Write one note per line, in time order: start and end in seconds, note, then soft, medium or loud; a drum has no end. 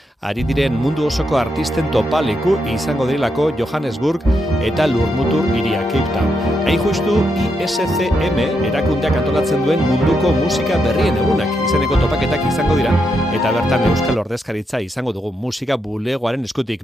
0.39 4.01 D#2 soft
0.39 0.84 D#2 soft
0.39 4.01 A#3 soft
0.39 4.02 G4 soft
0.39 4.02 F5 soft
0.39 taiko soft
1.11 taiko soft
4.25 4.34 D#2 soft
4.25 8.08 G3 soft
4.25 4.49 G3 soft
4.25 8.08 F4 soft
4.25 8.08 G4 soft
4.25 8.08 A#4 soft
4.25 4.70 D#5 soft
4.25 taiko soft
4.50 4.58 D#2 soft
4.50 4.59 A#3 soft
4.74 4.82 D#2 soft
4.74 4.82 D#4 soft
4.74 5.23 F5 medium
4.98 5.06 D#2 soft
4.98 5.07 D#2 soft
4.98 5.06 A#3 soft
5.22 5.30 D#2 soft
5.22 5.31 D#2 soft
5.22 5.46 G3 soft
5.22 5.71 F5 medium
5.46 5.54 D#2 soft
5.46 5.55 D#2 soft
5.46 5.56 A#3 soft
5.71 5.95 G5 soft
5.94 6.03 D#2 soft
5.94 6.04 D#2 soft
5.94 6.04 A#3 soft
5.94 6.06 F5 medium
6.06 6.17 D#5 soft
6.18 6.27 D#2 soft
6.18 6.28 D#2 soft
6.18 6.41 G3 soft
6.18 7.13 D#5 medium
6.43 6.51 D#2 soft
6.43 6.52 D#2 soft
6.43 6.51 A#3 soft
6.67 6.75 D#2 soft
6.67 6.76 D#2 soft
6.67 6.75 D#4 soft
6.92 7.00 D#2 soft
6.92 7.00 A#3 soft
7.14 7.23 D#2 soft
7.14 7.24 D#2 soft
7.14 7.38 G3 soft
7.14 7.63 F5 medium
7.39 7.47 D#2 soft
7.39 7.48 D#2 soft
7.39 7.47 A#3 soft
7.65 8.13 A#5 medium
7.87 7.95 D#2 soft
7.87 7.96 D#2 soft
7.87 7.96 A#3 soft
8.10 8.19 D#2 soft
8.10 8.34 D#3 soft
8.10 11.79 G3 soft
8.10 11.79 C4 soft
8.10 11.90 G4 soft
8.10 11.90 C5 soft
8.10 8.59 D5 medium
8.10 taiko soft
8.35 8.44 D#2 soft
8.35 8.43 G3 soft
8.58 8.68 D#2 soft
8.58 8.67 C4 soft
8.58 9.07 D#5 soft
8.83 8.91 D#2 soft
8.83 8.92 D#2 soft
8.83 8.91 G3 soft
9.07 9.16 D#2 soft
9.07 9.30 D#3 soft
9.07 9.55 D#5 medium
9.31 9.39 D#2 soft
9.31 9.40 D#2 soft
9.31 9.39 G3 soft
9.54 9.79 G5 medium
9.79 9.87 D#2 soft
9.79 9.88 G3 soft
9.79 9.91 F5 medium
9.92 10.03 D#5 soft
10.02 10.10 D#2 medium
10.02 10.12 D#2 medium
10.02 10.25 D#3 medium
10.02 10.97 D#5 medium
10.26 10.35 D#2 soft
10.26 10.36 D#2 soft
10.26 10.34 G3 soft
10.50 10.60 D#2 soft
10.50 10.61 D#2 soft
10.50 10.58 C4 soft
10.74 10.83 D#2 soft
10.74 10.84 D#2 soft
10.74 10.82 G3 soft
10.98 11.07 D#2 medium
10.98 11.09 D#2 medium
10.98 11.21 D#3 medium
10.98 11.47 G5 medium
11.23 11.32 D#2 soft
11.23 11.33 D#2 soft
11.23 11.31 G3 soft
11.46 11.95 C6 medium
11.71 11.79 D#2 soft
11.71 11.80 D#2 soft
11.71 11.79 G3 soft
11.94 12.04 F1 medium
11.94 12.03 F2 medium
11.94 12.16 F3 medium
11.94 14.16 G#3 soft
11.94 14.16 C4 soft
11.94 14.16 F4 medium
11.94 14.16 G#4 soft
11.94 14.16 C5 soft
11.94 12.43 F5 medium
11.94 taiko medium
12.17 12.28 F1 soft
12.17 12.27 F2 soft
12.17 12.25 G#3 soft
12.42 12.51 F1 soft
12.42 12.50 F2 soft
12.42 12.50 C4 soft
12.42 12.90 G#5 medium
12.66 12.74 F1 soft
12.66 12.75 F2 soft
12.66 12.75 G#3 soft
12.66 taiko soft
12.89 12.99 F1 medium
12.89 12.99 F2 medium
12.89 13.12 F3 medium
12.89 13.38 G#5 medium
13.12 13.22 F1 soft
13.12 13.22 F2 soft
13.12 13.20 G#3 medium
13.36 13.61 A#5 medium
13.61 13.71 F1 soft
13.61 13.70 F2 soft
13.61 13.69 G#3 soft
13.61 13.73 G#5 medium
13.73 13.85 G5 medium
13.84 13.94 F1 medium
13.84 13.93 F2 medium
13.84 14.07 F3 medium
13.84 14.16 F5 medium
14.08 14.16 F1 soft
14.08 14.16 F2 soft
14.08 14.16 G#3 soft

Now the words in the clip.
ari diren mundu osoko artisten topaleku izango dirilako Johannesburg eta Lurmutur iria Cape Town. Hain justu ISCM erakundeak antolatzen duen munduko musika berrien egunak izeneko topaketak izango dira eta bertan Euskal Ordezkaritza izango dugu musika bulegoaren eskutik.